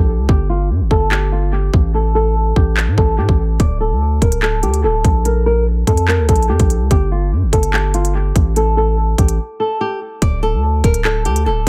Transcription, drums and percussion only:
0.29 kick
0.91 kick
1.12 clap
1.74 kick
2.56 kick
2.77 clap
2.98 kick
3.29 kick
3.60 kick, closed hi-hat
4.22 kick, closed hi-hat
4.32 closed hi-hat
4.43 clap
4.63 closed hi-hat
4.74 closed hi-hat
5.04 kick, closed hi-hat
5.25 closed hi-hat
5.87 kick, closed hi-hat
5.97 closed hi-hat
6.08 clap
6.29 kick, closed hi-hat
6.36 closed hi-hat
6.43 closed hi-hat
6.59 kick, closed hi-hat
6.70 closed hi-hat
6.91 kick, closed hi-hat
7.53 kick, closed hi-hat
7.63 closed hi-hat
7.74 clap
7.94 closed hi-hat
8.05 closed hi-hat
8.36 kick, closed hi-hat
8.56 closed hi-hat
9.18 kick, closed hi-hat
9.28 closed hi-hat
10.22 kick, closed hi-hat
10.84 kick, closed hi-hat
10.94 closed hi-hat
11.05 clap
11.25 closed hi-hat
11.36 closed hi-hat

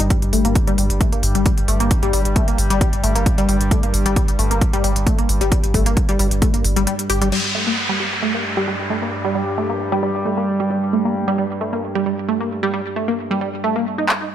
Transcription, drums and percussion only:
0.10 kick, closed hi-hat
0.22 closed hi-hat
0.33 open hi-hat
0.45 closed hi-hat
0.55 kick, closed hi-hat
0.67 closed hi-hat
0.78 open hi-hat
0.90 closed hi-hat
1.01 kick, closed hi-hat
1.13 closed hi-hat
1.23 open hi-hat
1.35 closed hi-hat
1.46 kick, closed hi-hat
1.58 closed hi-hat
1.68 open hi-hat
1.80 closed hi-hat
1.91 kick, closed hi-hat
2.03 closed hi-hat
2.13 open hi-hat
2.25 closed hi-hat
2.36 kick, closed hi-hat
2.48 closed hi-hat
2.58 open hi-hat
2.70 closed hi-hat
2.81 kick, closed hi-hat
2.93 closed hi-hat
3.04 open hi-hat
3.16 closed hi-hat
3.26 kick, closed hi-hat
3.38 closed hi-hat
3.49 open hi-hat
3.61 closed hi-hat
3.71 kick, closed hi-hat
3.83 closed hi-hat
3.94 open hi-hat
4.06 closed hi-hat
4.16 kick, closed hi-hat
4.28 closed hi-hat
4.39 open hi-hat
4.51 closed hi-hat
4.61 kick, closed hi-hat
4.73 closed hi-hat
4.84 open hi-hat
4.96 closed hi-hat
5.07 kick, closed hi-hat
5.19 closed hi-hat
5.29 open hi-hat
5.41 closed hi-hat
5.52 kick, closed hi-hat
5.64 closed hi-hat
5.74 kick, open hi-hat
5.86 closed hi-hat
5.97 kick, closed hi-hat
6.09 closed hi-hat
6.19 open hi-hat
6.31 closed hi-hat
6.42 kick, closed hi-hat
6.54 closed hi-hat
6.64 open hi-hat
6.76 closed hi-hat
6.87 closed hi-hat
6.99 closed hi-hat
7.10 open hi-hat
7.22 closed hi-hat
7.32 crash
14.09 clap

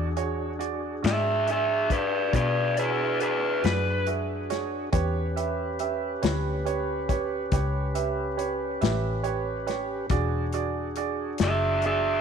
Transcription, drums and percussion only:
0.17 closed hi-hat
0.61 closed hi-hat
1.04 snare, closed hi-hat
1.47 closed hi-hat
1.90 kick, closed hi-hat
2.33 kick, closed hi-hat
2.77 closed hi-hat
3.20 closed hi-hat
3.64 snare, closed hi-hat
4.07 closed hi-hat
4.50 snare, closed hi-hat
4.93 kick, closed hi-hat
5.37 closed hi-hat
5.79 closed hi-hat
6.23 snare, closed hi-hat
6.67 closed hi-hat
7.09 kick, closed hi-hat
7.52 kick, closed hi-hat
7.95 closed hi-hat
8.39 closed hi-hat
8.82 snare, closed hi-hat
9.24 closed hi-hat
9.68 snare, closed hi-hat
10.10 kick, closed hi-hat
10.53 closed hi-hat
10.96 closed hi-hat
11.38 snare, closed hi-hat
11.82 closed hi-hat

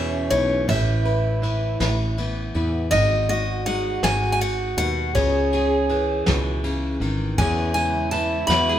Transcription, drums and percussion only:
0.31 ride
0.68 kick, ride
1.05 ride
1.43 ride
1.80 snare, ride
2.18 ride
2.54 ride
2.92 kick, ride
3.29 ride
3.66 ride
4.03 snare, ride
4.41 ride
4.78 ride
5.15 kick, ride
5.52 ride
5.89 ride
6.26 kick, snare, ride
6.64 ride
7.01 ride
7.38 kick, ride
7.76 ride
8.13 ride
8.50 snare, ride

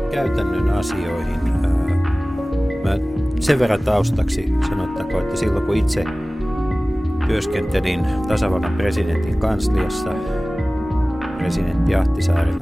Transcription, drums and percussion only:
0.12 shaker
0.26 kick, claves, shaker
0.45 shaker
0.58 kick, shaker
0.77 shaker
0.91 clap, shaker
1.09 claves, shaker
1.24 shaker
1.42 shaker
1.55 kick, shaker
1.75 shaker
1.88 claves, shaker
2.06 clap, shaker
2.21 shaker
2.39 shaker
2.53 shaker
2.70 claves, shaker
2.84 kick, shaker
3.04 shaker
3.16 kick, shaker
3.36 shaker
3.49 clap, claves, shaker
3.68 shaker
3.81 kick, shaker
4.00 shaker
4.13 kick, shaker
4.31 claves, shaker
4.46 shaker
4.63 clap, shaker
4.79 shaker
4.97 shaker
5.10 claves, shaker
5.29 shaker
5.42 kick, shaker
5.61 shaker
5.74 kick, shaker
5.93 claves, shaker
6.07 clap, shaker
6.26 shaker
6.40 shaker
6.58 shaker
6.71 kick, claves, shaker
6.90 shaker
7.05 shaker
7.22 clap, shaker
7.37 shaker
7.54 claves, shaker
7.67 kick, shaker
7.87 shaker
8.00 kick, shaker
8.19 shaker
8.32 kick, claves, shaker
8.51 shaker
8.65 clap, shaker
8.83 cross-stick, shaker
8.97 cross-stick, shaker
9.15 cross-stick, claves, shaker
9.29 kick, shaker
9.48 shaker
9.62 shaker
9.79 clap, claves, shaker
9.94 shaker
10.11 high conga, shaker
10.26 shaker
10.45 shaker
10.58 kick, claves, shaker
10.76 high conga, shaker
10.90 kick, shaker
11.10 shaker
11.23 clap, shaker
11.41 low conga, claves, shaker
11.56 shaker
11.74 low conga, shaker
11.87 kick, shaker
12.06 shaker
12.19 claves, shaker
12.38 clap, shaker
12.53 shaker

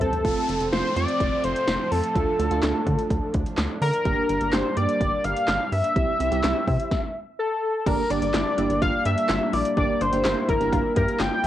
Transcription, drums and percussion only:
0.01 closed hi-hat, floor tom
0.13 closed hi-hat, floor tom
0.25 kick, closed hi-hat
0.49 closed hi-hat
0.60 closed hi-hat
0.72 snare, closed hi-hat
0.96 closed hi-hat
1.08 closed hi-hat
1.20 kick, closed hi-hat
1.44 closed hi-hat
1.56 closed hi-hat
1.67 snare, closed hi-hat
1.92 open hi-hat
2.03 closed hi-hat
2.15 kick, closed hi-hat
2.39 closed hi-hat
2.51 closed hi-hat
2.63 snare, clap, closed hi-hat
2.87 kick, closed hi-hat
2.99 closed hi-hat
3.11 kick, closed hi-hat
3.34 kick, closed hi-hat
3.46 closed hi-hat
3.58 snare, clap, closed hi-hat
3.82 open hi-hat
3.94 closed hi-hat
4.06 kick, closed hi-hat
4.30 closed hi-hat
4.41 closed hi-hat
4.53 snare, clap, closed hi-hat
4.77 closed hi-hat
4.89 closed hi-hat
5.01 kick, closed hi-hat
5.25 closed hi-hat
5.37 closed hi-hat
5.48 snare, clap, closed hi-hat
5.72 open hi-hat
5.84 closed hi-hat
5.96 kick, closed hi-hat
6.20 closed hi-hat
6.32 closed hi-hat
6.44 snare, clap, closed hi-hat
6.68 kick, open hi-hat
6.80 closed hi-hat
6.91 kick, snare
7.87 kick, closed hi-hat, crash
8.10 closed hi-hat
8.22 closed hi-hat
8.34 snare, clap, closed hi-hat
8.58 closed hi-hat
8.70 closed hi-hat
8.82 kick, closed hi-hat
9.05 closed hi-hat
9.18 closed hi-hat
9.29 snare, clap, closed hi-hat
9.53 open hi-hat
9.65 closed hi-hat
9.77 kick, closed hi-hat
10.01 closed hi-hat
10.13 closed hi-hat
10.25 snare, clap, closed hi-hat
10.48 kick, closed hi-hat
10.60 closed hi-hat
10.72 kick, closed hi-hat
10.96 kick, closed hi-hat
11.08 closed hi-hat
11.20 snare, clap, closed hi-hat

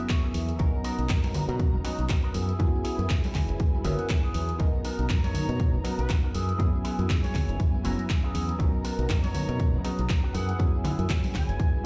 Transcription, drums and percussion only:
0.09 kick, clap, closed hi-hat, shaker
0.24 shaker
0.34 open hi-hat, shaker
0.48 closed hi-hat, shaker
0.59 kick, closed hi-hat, shaker
0.74 shaker
0.84 open hi-hat, shaker
0.99 closed hi-hat, shaker
1.09 kick, clap, closed hi-hat
1.24 open hi-hat, high conga, shaker
1.34 open hi-hat, low conga, shaker
1.48 closed hi-hat, shaker
1.60 kick, closed hi-hat, shaker
1.74 high conga, shaker
1.85 open hi-hat, shaker
1.99 closed hi-hat, shaker
2.09 kick, clap, closed hi-hat
2.24 shaker
2.34 open hi-hat, shaker
2.49 closed hi-hat, shaker
2.60 kick, closed hi-hat, shaker
2.74 shaker
2.84 open hi-hat, shaker
2.99 closed hi-hat, shaker
3.10 kick, clap, closed hi-hat, shaker
3.24 open hi-hat, high conga, shaker
3.34 kick, clap, open hi-hat, low conga, shaker
3.49 closed hi-hat, shaker
3.59 kick, closed hi-hat, shaker
3.74 high conga, shaker
3.85 open hi-hat, low conga, shaker
3.99 closed hi-hat, shaker
4.09 kick, clap, closed hi-hat, shaker
4.24 shaker
4.34 open hi-hat, shaker
4.49 closed hi-hat, shaker
4.60 kick, closed hi-hat, shaker
4.74 shaker
4.85 open hi-hat, shaker
4.99 closed hi-hat, shaker
5.10 kick, clap, closed hi-hat
5.24 open hi-hat, high conga, shaker
5.35 open hi-hat, low conga, shaker
5.49 closed hi-hat, shaker
5.60 kick, closed hi-hat, shaker
5.74 high conga, shaker
5.85 open hi-hat, shaker
5.99 closed hi-hat, shaker
6.10 kick, clap, closed hi-hat, shaker
6.25 shaker
6.35 open hi-hat, shaker
6.49 closed hi-hat, shaker
6.60 kick, closed hi-hat, shaker
6.74 shaker
6.85 open hi-hat, shaker
6.98 closed hi-hat, shaker
7.10 kick, clap, closed hi-hat
7.23 open hi-hat, high conga, shaker
7.35 kick, clap, open hi-hat, low conga, shaker
7.48 closed hi-hat, shaker
7.60 kick, closed hi-hat, shaker
7.74 high conga, shaker
7.84 open hi-hat, shaker
7.99 closed hi-hat, shaker
8.10 kick, clap, closed hi-hat
8.24 shaker
8.35 open hi-hat, shaker
8.49 closed hi-hat, shaker
8.60 kick, closed hi-hat, shaker
8.73 shaker
8.84 open hi-hat, shaker
8.99 closed hi-hat, shaker
9.10 kick, clap, closed hi-hat
9.23 open hi-hat, high conga, shaker
9.35 open hi-hat, low conga, shaker
9.49 closed hi-hat, shaker
9.60 kick, closed hi-hat, shaker
9.74 high conga, shaker
9.85 open hi-hat, shaker
9.98 closed hi-hat, shaker
10.09 kick, clap, closed hi-hat
10.24 shaker
10.35 open hi-hat, shaker
10.49 closed hi-hat, shaker
10.59 kick, closed hi-hat, shaker
10.74 shaker
10.84 open hi-hat, low conga, shaker
10.99 closed hi-hat, shaker
11.10 kick, clap, closed hi-hat
11.24 open hi-hat, high conga, shaker
11.34 kick, clap, open hi-hat, low conga, shaker
11.49 closed hi-hat, shaker
11.60 kick, closed hi-hat, shaker
11.74 high conga, shaker

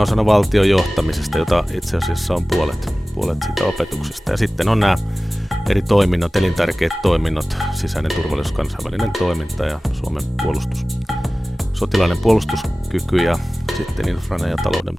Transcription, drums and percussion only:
0.08 kick, cabasa
0.28 cabasa
0.43 kick, cabasa
0.63 cabasa
0.78 snare, cabasa
0.98 cabasa
1.13 kick, cabasa
1.33 cabasa, low woodblock
1.48 kick, cabasa
1.67 cabasa
1.82 cabasa
2.02 cabasa, low woodblock
2.17 cabasa
2.37 cabasa
2.52 snare, cabasa
2.72 kick, cabasa
2.87 kick, cabasa
3.07 cabasa
3.22 cabasa
3.41 cabasa, low woodblock
3.57 snare, cabasa
3.77 cabasa
3.92 cabasa
4.11 cabasa
4.27 kick, cabasa
4.47 cabasa
4.62 cabasa
4.81 cabasa, low woodblock
4.97 cabasa
5.16 cabasa
5.31 cabasa
5.51 kick, cabasa, low woodblock
5.66 kick, cabasa
5.86 cabasa
6.01 kick, cabasa
6.21 cabasa
6.36 snare, cabasa
6.56 cabasa
6.71 kick, cabasa
6.91 cabasa, low woodblock
7.06 kick, cabasa
7.25 cabasa
7.41 cabasa
7.60 cabasa, low woodblock
7.76 cabasa
7.95 cabasa
8.10 snare, cabasa
8.30 kick, cabasa
8.45 kick, cabasa
8.64 cabasa
8.80 cabasa
8.99 cabasa, low woodblock
9.15 snare, cabasa
9.34 cabasa
9.50 cabasa
9.69 cabasa
9.85 kick, cabasa
10.04 cabasa
10.20 cabasa
10.39 cabasa, low woodblock
10.55 cabasa
10.74 cabasa
10.90 cabasa
11.09 kick, cabasa, low woodblock
11.24 kick, cabasa
11.44 cabasa
11.60 kick, cabasa
11.79 cabasa
11.95 snare, cabasa
12.14 cabasa
12.29 kick, cabasa
12.49 cabasa, low woodblock
12.64 kick, cabasa
12.84 cabasa
12.99 cabasa
13.19 cabasa, low woodblock
13.34 cabasa
13.53 cabasa
13.69 snare, cabasa
13.88 kick, cabasa
14.04 kick, cabasa
14.23 cabasa
14.39 cabasa
14.58 cabasa, low woodblock
14.73 snare, cabasa

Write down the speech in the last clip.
osana valtion johtamisesta, jota itse asiassa on puolet puolet sitä opetuksesta. Ja sitten on nämä eri toiminnot, elintärkeät toiminnot, sisäinen turvallisuus, kansainvälinen toiminta ja Suomen puolustus, sotilainen puolustuskyky ja sitten infran ja talouden